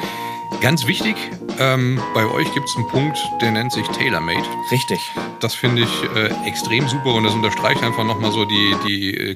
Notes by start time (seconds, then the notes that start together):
Already playing: A#5
0.02 A#1 A#2 A#3 D4 F4 A#4, kick, snare, closed hi-hat, muted conga
0.35 closed hi-hat
0.43 G#1
0.51 A#1 A#3 D4 F4 A#4, snare, closed hi-hat, high conga
0.82 A#3 D4 F4 A#4, kick, closed hi-hat
0.91 G#1, snare
0.99 F2 A#3 D4 F4 A#4, kick, snare, closed hi-hat, muted conga, low conga
1.31 A#1, kick, closed hi-hat, muted conga, low conga
1.40 A#3 D4 F4 A#4
1.48 F5, snare, closed hi-hat, high conga
1.79 G1 A#4, closed hi-hat, high conga
1.96 G#1 G#2 B3 D#4 G#4 B4 B5, kick, snare, closed hi-hat, muted conga
2.28 closed hi-hat
2.37 F#1
2.43 G#1 B3 D#4 G#4 B4, snare, closed hi-hat, high conga
2.74 B3 D#4 G#4 B4, kick, closed hi-hat
2.79 A#5
2.84 F#1, snare
2.91 F#2 B3 D#4 G#4 B4, kick, snare, closed hi-hat, muted conga
2.98 G#5
3.24 G#1, kick, closed hi-hat, muted conga
3.30 B3 D#4 G#4 B4
3.41 snare, closed hi-hat, high conga
3.72 A1 G#2 B3 D#4 G#4 B4, closed hi-hat, high conga
3.78 A#5
3.88 A#1 A#2 A#3 D4 F4 A#4, kick, snare, crash
4.35 A#1 A#2 A#3 D4 F4 A#4, kick, snare
5.15 A#1 F2 A#3 D4 F4 A#4, kick, snare
5.64 A#1 F2 A#3 D4 F4 A#4, kick, snare, crash
5.80 D#2 D#3 F#3 A#3 D#4 F#4 A#4, kick, snare, crash, muted conga
6.14 closed hi-hat
6.22 C#2 F#3 A#3 D#4 F#4 A#4
6.29 D#2 G#5, snare, closed hi-hat, high conga
6.61 F#3 A#3 D#4 F#4 A#4 A#5, closed hi-hat, low conga
6.70 C#2
6.78 F#2 A#5, snare, closed hi-hat, muted conga
7.10 D#2 F#3 A#3 D#4 F#4 A#4, kick, closed hi-hat, muted conga
7.19 closed hi-hat
7.26 F#3 A#3 D#4 F#4 A#4, snare, closed hi-hat, high conga
7.43 closed hi-hat
7.58 C2 G#2, kick, closed hi-hat, high conga
7.74 C#2 A#2 F3 G#3 C#4 F4 G#4 B5, kick, snare, closed hi-hat, muted conga
8.07 closed hi-hat
8.14 B1 F3 G#3 C#4 F4 G#4
8.23 A#5, snare, closed hi-hat, high conga
8.54 C#2 F3 G#3 C#4 F4 G#4 C#6, closed hi-hat
8.63 B1, snare
8.71 G#2, snare, closed hi-hat, muted conga, low conga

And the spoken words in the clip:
Ganz wichtig, ähm, bei euch gibt es einen Punkt, der nennt sich TaylorMade. Richtig. Das finde ich äh, extrem super und das unterstreicht einfach nochmal so die, die äh,